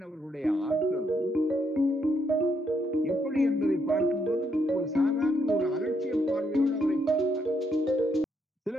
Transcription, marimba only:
0.44 D#4
0.70 D#5
0.82 F#4
1.08 A#4
1.35 D#4
1.50 C#5
1.76 C#4
2.03 D#4
2.29 D#5
2.41 F4
2.67 A#4
2.93 D#4
3.09 C#5
3.36 C#4
3.63 D#4
3.89 D#5
4.00 F4
4.26 A#4
4.53 D#4
4.69 C#5
4.95 C#4
5.22 D#4
5.48 D#5
5.60 F#4
5.86 A#4
6.13 D#4
6.28 C#5
6.55 C#4
6.81 D#4
7.07 D#5
7.19 F#4
7.45 A#4
7.72 D#4
7.87 C5
7.99 A#4
8.14 D#4

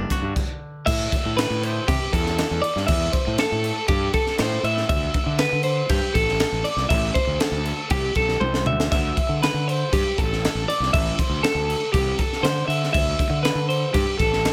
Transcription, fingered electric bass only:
0.22 G2
0.87 A2
1.25 A2
1.50 A2
1.88 C3
2.13 E2
2.51 E2
2.76 G2
2.89 E2
3.27 A2
3.52 A2
3.89 G2
4.39 A2
4.63 A2
4.90 D2
5.26 D3
5.52 D3
5.89 G2
6.15 A1
6.52 A1
6.76 C2
6.90 A1
7.27 D2
7.51 D2
7.91 C2
8.16 B1
8.40 C2
8.66 D2
8.92 D2
9.29 D3
9.54 D3
9.92 G2
10.18 A1
10.55 A1
10.80 C2
10.94 A1
11.29 D2
11.55 D2
11.94 C2
12.43 D3
12.68 D3
12.95 D2
13.30 D3
13.55 D3
13.95 G2
14.19 A1

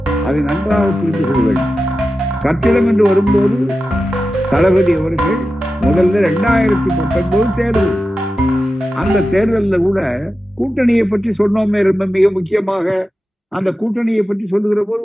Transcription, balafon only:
Already playing: C5
0.06 D4 B4
0.50 D5
0.71 G3
1.14 B4
1.34 C4
1.57 E5
1.77 F5
1.99 E5
2.19 F5
2.63 G4 E5
3.05 G5
3.27 C4
3.69 E5
3.91 G3
4.13 B4
4.34 C5
4.55 B4
4.76 C5
5.18 D4 B4
5.61 D5
5.83 G3
6.25 B4
6.47 C4
6.90 F5
7.11 E5
7.32 F5
7.75 G4 E5
8.17 G5
8.38 C4
8.81 E5
9.02 G3
9.06 G4 G5

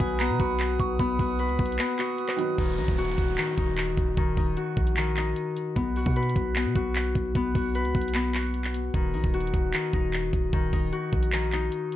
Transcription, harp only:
Already playing: B3 D#4 F#4 B4
0.20 B3
0.40 F#4
1.00 B3
1.19 F#4
1.39 B4
1.79 B3
1.99 F#4
2.58 D#3
2.78 D#4
2.98 F#4
3.38 D#3
3.58 D#4
4.18 D#3
4.37 D#4
4.57 F#4
4.97 D#3
5.17 D#4
5.76 B3
5.97 F#4
6.16 B4
6.56 B3
6.76 F#4
7.36 B3
7.55 F#4
7.75 B4
8.15 B3
8.34 F#4
8.94 D#3
9.14 D#4
9.34 F#4
9.73 D#3
9.93 D#4
10.53 D#3
10.73 D#4
10.92 F#4
11.33 D#3
11.53 D#4

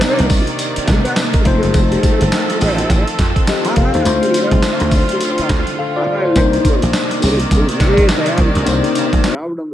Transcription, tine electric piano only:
Already playing: A#3 D4 D#4 C5
1.45 A3 D#4 F4 C5
3.48 G4 D#5
3.77 A4 F5
3.94 D#4 C5
4.04 A3 D4 F4 C5
5.79 A4 F5
5.96 F4 D5
6.25 C5
6.35 A#3 D4 D#4 C5
8.66 A#3 D4 D#4 C5

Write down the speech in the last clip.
பேருக்கு அதிகாரம் பூசியவர்கள் சில பேருக்கு கூட ஆகா நாங்கள் இலவமாக வந்து விடலாம் என்று. ஆனால் இல்லை ஒருவர் ஒரு குதிரையை தயாரித்தார்கள். நாம் திராவிடம்